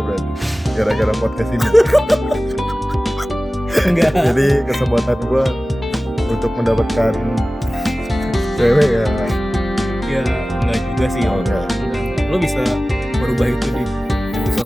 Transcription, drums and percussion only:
0.18 closed hi-hat, high tom
0.42 mid tom, open hi-hat
0.54 floor tom
0.66 kick, closed hi-hat, crash
0.90 closed hi-hat
1.02 kick
1.14 snare, closed hi-hat
1.38 closed hi-hat
1.62 kick, closed hi-hat
1.86 kick, closed hi-hat
2.10 snare, closed hi-hat
2.34 open hi-hat
2.58 closed hi-hat
2.82 closed hi-hat
2.94 kick
3.06 snare, closed hi-hat
3.30 closed hi-hat
3.53 closed hi-hat
3.78 kick, closed hi-hat
4.02 snare, closed hi-hat
4.26 kick, open hi-hat
4.50 kick, closed hi-hat
4.74 closed hi-hat
4.86 kick
4.98 snare, closed hi-hat
5.22 closed hi-hat
5.46 kick, closed hi-hat
5.70 kick, closed hi-hat
5.94 snare, closed hi-hat
6.18 kick, open hi-hat
6.42 closed hi-hat
6.66 closed hi-hat
6.78 kick
6.90 snare, closed hi-hat, tambourine
7.14 closed hi-hat
7.37 kick, closed hi-hat
7.62 kick, closed hi-hat
7.85 snare, closed hi-hat, tambourine
8.10 kick, open hi-hat
8.34 kick, closed hi-hat, crash
8.58 closed hi-hat
8.82 snare, closed hi-hat, tambourine
9.05 kick, closed hi-hat
9.18 closed hi-hat
9.29 kick, closed hi-hat
9.54 kick, closed hi-hat
9.77 snare, closed hi-hat, tambourine
10.02 open hi-hat
10.26 kick, closed hi-hat
10.50 closed hi-hat
10.62 kick
10.74 snare, closed hi-hat, tambourine
10.97 kick, closed hi-hat
11.10 closed hi-hat
11.21 kick, closed hi-hat
11.46 kick, closed hi-hat
11.69 snare, closed hi-hat, tambourine
11.94 open hi-hat
12.18 kick, closed hi-hat
12.42 closed hi-hat
12.66 snare, closed hi-hat, tambourine
12.89 kick, closed hi-hat
13.02 closed hi-hat
13.14 kick, closed hi-hat
13.38 kick, closed hi-hat
13.62 snare, closed hi-hat, tambourine
13.86 open hi-hat
14.10 kick, closed hi-hat
14.34 closed hi-hat
14.46 kick, closed hi-hat
14.58 snare, closed hi-hat, tambourine

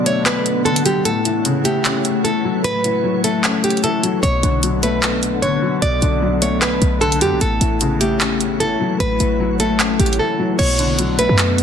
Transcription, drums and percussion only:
0.06 closed hi-hat
0.26 clap, closed hi-hat
0.46 closed hi-hat
0.66 closed hi-hat
0.76 closed hi-hat
0.86 closed hi-hat
1.05 closed hi-hat
1.25 closed hi-hat
1.45 closed hi-hat
1.65 closed hi-hat
1.85 clap, closed hi-hat
2.05 closed hi-hat
2.25 closed hi-hat
2.64 closed hi-hat
2.84 closed hi-hat
3.24 closed hi-hat
3.44 clap, closed hi-hat
3.64 closed hi-hat
3.70 closed hi-hat
3.77 closed hi-hat
3.84 closed hi-hat
4.04 closed hi-hat
4.23 closed hi-hat
4.43 closed hi-hat
4.63 closed hi-hat
4.83 closed hi-hat
5.03 clap, closed hi-hat
5.23 closed hi-hat
5.43 closed hi-hat
5.82 closed hi-hat
6.02 closed hi-hat
6.42 closed hi-hat
6.62 clap, closed hi-hat
6.82 closed hi-hat
7.02 closed hi-hat
7.12 closed hi-hat
7.21 closed hi-hat
7.41 closed hi-hat
7.61 closed hi-hat
7.81 closed hi-hat
8.01 closed hi-hat
8.21 clap, closed hi-hat
8.41 closed hi-hat
8.60 closed hi-hat
9.00 closed hi-hat
9.20 closed hi-hat
9.60 closed hi-hat
9.80 clap, closed hi-hat
10.00 closed hi-hat
10.06 closed hi-hat
10.13 closed hi-hat
10.59 closed hi-hat, crash
10.79 closed hi-hat
10.99 closed hi-hat
11.19 closed hi-hat
11.38 clap, closed hi-hat
11.58 closed hi-hat

